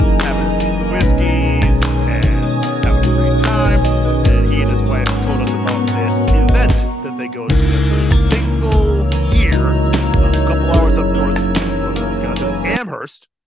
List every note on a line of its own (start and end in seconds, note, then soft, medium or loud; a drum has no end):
0.00 0.97 F#1 loud
0.00 1.01 F#2 medium
0.00 0.19 E3 medium
0.00 0.89 F#3 medium
0.00 0.79 A#3 medium
0.00 0.89 C#4 medium
0.00 0.40 D#4 medium
0.00 0.90 D#4 medium
0.00 0.90 E4 medium
0.00 0.91 G#4 medium
0.00 0.91 A#4 medium
0.00 0.98 D#5 medium
0.00 4.22 G#5 medium
0.00 0.97 A#5 medium
0.00 kick loud
0.20 0.59 E3 medium
0.20 clap loud
0.20 closed hi-hat medium
0.40 1.01 D#4 medium
0.60 1.09 E3 medium
0.60 closed hi-hat medium
0.81 1.09 A#3 medium
0.99 1.44 B1 loud
0.99 2.47 B2 medium
0.99 2.61 B2 medium
0.99 2.48 G#3 medium
0.99 2.48 C#4 medium
0.99 2.02 C#4 medium
0.99 2.49 D#4 medium
0.99 2.49 B4 medium
0.99 4.22 C#5 medium
0.99 4.22 D#6 medium
0.99 kick loud
0.99 closed hi-hat medium
1.21 1.61 G#3 medium
1.41 1.61 C#2 loud
1.41 1.81 D#3 medium
1.62 2.20 B1 loud
1.62 2.42 G#3 medium
1.62 kick loud
1.62 cross-stick medium
1.82 2.22 D#3 medium
1.82 clap loud
1.82 closed hi-hat medium
2.02 2.63 C#4 medium
2.22 2.82 B2 loud
2.22 3.03 D#3 medium
2.22 kick medium
2.22 closed hi-hat medium
2.43 2.83 G#3 medium
2.63 4.25 B2 medium
2.63 3.64 C#4 medium
2.63 closed hi-hat medium
2.83 3.61 B1 loud
2.83 3.24 G#3 medium
2.83 kick medium
3.02 4.13 B2 medium
3.02 3.44 D#3 medium
3.02 4.14 G#3 medium
3.02 4.14 C#4 medium
3.02 3.45 D#4 medium
3.02 3.45 F#4 medium
3.02 closed hi-hat medium
3.24 4.05 G#3 medium
3.44 3.84 D#3 medium
3.44 clap loud
3.44 closed hi-hat medium
3.65 4.23 B1 loud
3.65 4.25 C#4 medium
3.65 3.84 B4 medium
3.65 3.84 G#5 medium
3.65 kick medium
3.85 4.65 D#3 medium
3.85 4.04 F#4 medium
3.85 4.04 D#5 medium
3.85 closed hi-hat medium
4.05 4.46 G#3 medium
4.05 4.44 D#4 medium
4.05 4.44 B4 medium
4.24 5.43 G#1 loud
4.24 5.72 G#2 medium
4.24 5.86 G#2 medium
4.24 5.72 G#3 medium
4.24 6.66 B3 medium
4.24 5.73 B3 medium
4.24 5.73 C#4 medium
4.24 5.26 C#4 medium
4.24 5.73 F#4 medium
4.24 5.74 A#4 medium
4.24 6.66 F#5 medium
4.24 6.66 A#5 medium
4.24 6.66 C#6 medium
4.24 kick loud
4.24 closed hi-hat medium
4.46 4.86 B3 medium
4.66 5.06 F#3 medium
4.86 5.66 B3 medium
5.06 5.46 F#3 medium
5.06 clap loud
5.06 closed hi-hat medium
5.27 5.87 C#4 medium
5.47 6.27 F#3 medium
5.47 closed hi-hat medium
5.67 6.06 B3 medium
5.67 clap medium
5.87 6.77 G#2 medium
5.87 6.77 C#4 medium
5.87 closed hi-hat medium
6.08 6.47 B3 medium
6.08 6.27 C#5 medium
6.28 6.67 G#1 loud
6.28 6.77 F#3 medium
6.28 6.48 A#4 medium
6.28 6.47 F#5 medium
6.28 kick medium
6.28 closed hi-hat medium
6.48 6.77 B3 medium
6.48 6.87 F#4 medium
6.48 6.87 D#5 medium
6.48 kick loud
6.69 kick loud
6.69 snare medium
7.48 8.08 C#2 loud
7.48 8.96 C#3 medium
7.48 10.74 C#3 medium
7.48 8.96 G#3 medium
7.48 8.97 D#4 medium
7.48 8.97 E4 medium
7.48 8.98 A#4 medium
7.48 12.77 C#5 medium
7.48 10.71 A#5 medium
7.48 12.77 E6 medium
7.48 kick loud
7.48 closed hi-hat medium
7.48 crash loud
7.91 8.11 G#3 medium
8.11 8.69 C#2 loud
8.11 8.70 A#3 medium
8.11 kick loud
8.11 cross-stick medium
8.31 9.12 E3 medium
8.31 snare loud
8.31 closed hi-hat medium
8.71 9.30 C#2 loud
8.71 9.92 A#3 medium
8.71 kick medium
8.71 closed hi-hat medium
9.12 11.18 E3 medium
9.12 closed hi-hat medium
9.32 10.10 C#2 loud
9.32 kick medium
9.50 10.62 C#3 medium
9.50 10.62 G#3 medium
9.50 10.63 D#4 medium
9.50 10.33 D#4 medium
9.50 10.63 E4 medium
9.50 closed hi-hat medium
9.54 10.64 F#4 medium
9.93 11.14 A#3 medium
9.93 snare loud
9.93 closed hi-hat medium
10.14 10.72 C#2 medium
10.14 kick loud
10.33 11.59 D#4 medium
10.33 closed hi-hat medium
10.72 12.73 F#1 loud
10.72 12.77 F#2 medium
10.72 12.20 F#3 medium
10.72 12.21 C#4 medium
10.72 12.21 D#4 medium
10.72 12.21 E4 medium
10.72 12.22 G#4 medium
10.72 12.22 A#4 medium
10.72 12.77 G#5 medium
10.72 12.77 A#5 medium
10.72 kick loud
10.72 closed hi-hat medium
11.15 11.95 A#3 medium
11.36 cross-stick medium
11.55 12.35 E3 medium
11.55 snare loud
11.55 closed hi-hat medium
11.96 12.77 A#3 medium
11.96 closed hi-hat medium
12.36 12.77 E3 medium
12.36 closed hi-hat medium